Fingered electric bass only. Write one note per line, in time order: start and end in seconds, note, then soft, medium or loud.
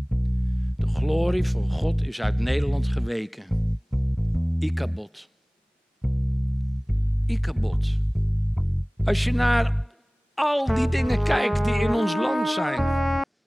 0.11 0.70 B1 loud
0.79 0.94 A1 medium
0.97 1.34 B1 medium
1.39 1.76 B1 medium
1.81 2.03 A1 loud
2.24 2.45 B1 medium
2.49 2.63 C#2 medium
2.67 3.03 B1 medium
3.51 3.72 A1 medium
3.93 4.14 C2 loud
4.17 4.32 A1 medium
4.34 4.93 E2 medium
6.04 6.78 C2 medium
6.89 7.47 G#1 medium
7.56 7.71 F#1 medium
7.72 8.09 G#1 medium
8.15 8.52 G#1 medium
8.57 8.78 F#1 medium
8.99 9.21 G#1 medium
9.24 9.39 A1 medium
9.41 9.78 G#1 medium
10.68 11.05 E1 loud
11.10 11.31 G#1 loud
11.53 11.89 F#1 medium
12.79 13.15 E1 medium